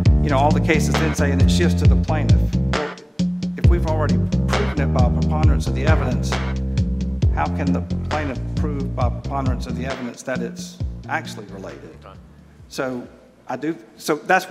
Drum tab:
HH |xxxxxxxxxxxxxxxx|xxxxxxxxxxxxxxxx|xxxxxxxxxxxxxxxx|xxxxxxxxxxxxxxxx|
CP |----x-------x---|----x-----x-x---|----x-------x---|----x-----x-x---|
CG |o-ooo-ooo-ooo-oo|o-ooo-ooo-ooo-oo|o-ooo-ooo-ooo-oo|o-ooo-ooo-ooo-oo|
BD |o-----o-o-o-----|o-----o-o-o---o-|o-----o-o-o-----|o-----o-o-o---o-|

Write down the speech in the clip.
you know, all the cases then say, and it shifts to the plaintiff. Well, if we've already proven it by preponderance of the evidence, how can the plaintiff prove by preponderance of the evidence that it's actually related? So I do, so that's